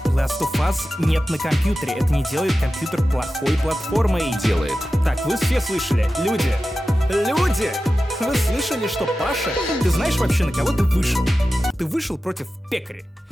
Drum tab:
CC |----------------|----------------|----------------|----------------|
HH |--o---o---o---o-|--o---o---o---o-|--o---o---o---o-|--o---o---o---o-|
SH |xx-xxx-xxx-xxx-x|xx-xxx-xxx-xxx-x|xx-xxx-xxx-xxx-x|xx-xxx-xxx-xxx-x|
CP |----x-------x---|----x-------x---|----x-------x---|----x-------x---|
T1 |----------------|----------------|----------------|----------------|
T2 |----------------|----------------|----------------|----------------|
BD |o---o---o---o---|o---o---o---o---|o---o---o---o---|o---o---o---o---|

CC |----------------|x---------------|
HH |--o---o---------|--o---o---o---o-|
SH |xx-xxx-x--------|xx-xxx-xxx-xxx-x|
CP |----x-----------|------------x---|
T1 |--------------o-|----------------|
T2 |---------------o|----------------|
BD |o---o-----------|o---o---o---o---|